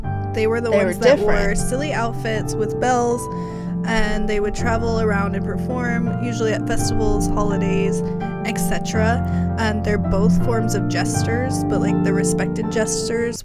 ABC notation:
X:1
M:3/4
L:1/16
Q:1/4=82
K:Gmix
V:1 name="Harp"
[GAga]6 [Ff]2 [Gg]4 | [Aa]4 [Bb]4 [Gg]4 | [Ff]6 [Ee]2 [Ff]4 | [Gg]4 [Aa]4 [Gg]4 |
[K:Gdor] [Ff]6 [Ee]2 [Ff]4 | [Gg]4 [Aa]4 [Aa]4 |]
V:2 name="Harp" clef=bass
[G,,,G,,A,B,] B, G, A, G, F, A, G, C, E B, D | [A,,,A,,] C G, A, G, F, A, G, A, A, G, A, | [F,,,F,,] C G, A, G, F, A, G, _B,, D A, C | [G,,,G,,] _B, F, G, F E F G, A, G, F, G, |
[K:Gdor] [F,,,F,,] A, F, G, F, E, G, F, B,, D A, C | [G,,,G,,] D F, B, F E F B, C B, A, B, |]